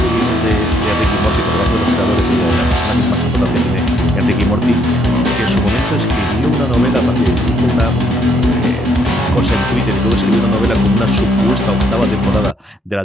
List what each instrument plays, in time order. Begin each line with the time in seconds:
Already playing: distorted electric guitar E2 B2 E3
0.00 picked electric bass E1
0.19 picked electric bass E1, snare, open hi-hat
0.51 kick
0.62 picked electric bass E1, open hi-hat
0.72 kick
0.82 distorted electric guitar E2 B2 E3
1.02 picked electric bass E1, distorted electric guitar E2 B2 E3, kick, open hi-hat
1.24 picked electric bass E1, kick
1.35 kick
1.45 picked electric bass E1, open hi-hat
1.66 picked electric bass E1, kick
1.87 picked electric bass E1, snare, open hi-hat
2.08 picked electric bass E1
2.19 kick
2.29 picked electric bass E1, snare
2.40 high tom
2.49 distorted electric guitar E2 B2 E3, mid tom
2.61 floor tom
2.71 picked electric bass E1, distorted electric guitar E2 B2 E3, kick, crash, china
2.93 picked electric bass E1, distorted electric guitar E2 B2
3.03 distorted electric guitar E2 B2
3.13 picked electric bass E1, distorted electric guitar E2 B2, china
3.35 picked electric bass B1, distorted electric guitar E2 B2, kick
3.45 distorted electric guitar E2 B2
3.55 picked electric bass E1, distorted electric guitar E2 B2, snare, china
3.77 picked electric bass E1, distorted electric guitar E2 B2
3.88 distorted electric guitar E2 B2, kick
3.98 picked electric bass E1, distorted electric guitar E2 B2, kick, china
4.09 kick
4.19 picked electric bass E1, distorted electric guitar E2 B2
4.31 distorted electric guitar E2 B2
4.40 picked electric bass E1, distorted electric guitar E2 B2, kick, china
4.61 picked electric bass E1, distorted electric guitar E2 B2
4.73 distorted electric guitar E2 B2
4.83 picked electric bass E1, distorted electric guitar E2 B2, china
5.04 picked electric bass B1, distorted electric guitar E2 B2, kick
5.16 distorted electric guitar E2 B2
5.25 picked electric bass C2, distorted electric guitar C3 G3 C4, snare, china
5.46 picked electric bass B1, distorted electric guitar C3 G3
5.57 distorted electric guitar C3 G3, kick
5.67 picked electric bass A1, distorted electric guitar A2 E3 A3, kick, china
5.78 kick
5.89 picked electric bass A1, distorted electric guitar A2 E3
6.00 distorted electric guitar A2 E3
6.10 picked electric bass E1, distorted electric guitar E2 B2 E3, kick, china
6.31 picked electric bass E1, distorted electric guitar E2 B2
6.43 distorted electric guitar E2 B2
6.53 picked electric bass E1, distorted electric guitar E2 B2, china
6.74 picked electric bass B1, distorted electric guitar E2 B2, kick
6.84 distorted electric guitar E2 B2
6.95 picked electric bass E1, distorted electric guitar E2 B2, snare, china
7.16 picked electric bass E1, distorted electric guitar E2 B2
7.26 distorted electric guitar E2 B2, kick
7.37 picked electric bass E1, distorted electric guitar E2 B2, kick, china
7.48 kick
7.59 picked electric bass E1, distorted electric guitar E2 B2
7.69 distorted electric guitar E2 B2
7.80 picked electric bass E1, distorted electric guitar E2 B2, kick, china
8.01 picked electric bass E1, distorted electric guitar E2 B2
8.11 distorted electric guitar E2 B2
8.22 picked electric bass E1, distorted electric guitar E2 B2, china
8.43 picked electric bass E1, distorted electric guitar E2 B2, kick
8.53 distorted electric guitar E2 B2
8.63 picked electric bass E1, distorted electric guitar E2 B2, snare, china
8.85 picked electric bass E1, distorted electric guitar E2 B2
8.95 distorted electric guitar E2 B2, kick
9.05 picked electric bass F#1, distorted electric guitar F#2 C#3 F#3, kick, snare
9.17 high tom
9.27 picked electric bass C#2, distorted electric guitar F#2 C#3, mid tom
9.37 distorted electric guitar F#2 C#3, floor tom
9.48 picked electric bass C2, distorted electric guitar C3 G3 C4, kick, china
9.69 picked electric bass C2, distorted electric guitar C3 G3
9.80 distorted electric guitar C3 G3
9.91 picked electric bass C2, distorted electric guitar C3 G3, china
10.12 picked electric bass G2, distorted electric guitar C3 G3, kick
10.23 distorted electric guitar C3 G3
10.32 picked electric bass C2, distorted electric guitar C3 G3, snare, china
10.54 picked electric bass C2, distorted electric guitar C3 G3
10.64 distorted electric guitar C3 G3, kick
10.75 picked electric bass C2, distorted electric guitar C3 G3, kick, china
10.86 kick
10.96 picked electric bass C2, distorted electric guitar C3 G3
11.07 distorted electric guitar C3 G3
11.17 picked electric bass C2, distorted electric guitar C3 G3, kick, china
11.39 picked electric bass C2, distorted electric guitar C3 G3
11.50 distorted electric guitar C3 G3
11.59 picked electric bass C2, distorted electric guitar C3 G3, china
11.81 picked electric bass C2, distorted electric guitar C3 G3, kick
11.93 distorted electric guitar C3 G3
12.02 picked electric bass C2, distorted electric guitar C3 G3, snare, china
12.22 picked electric bass C2, distorted electric guitar C3 G3
12.34 distorted electric guitar C3 G3, kick
12.44 picked electric bass C2, distorted electric guitar C3 G3, kick, china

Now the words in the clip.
de guiones de, de, Ricky Morty, por debajo de los creadores, la, la, persona que más importancia tiene en Ricky Morty, que en su momento escribió una novela, a partir, hizo una eh, cosa en Twitter y luego escribió una novela como una supuesta octava temporada de la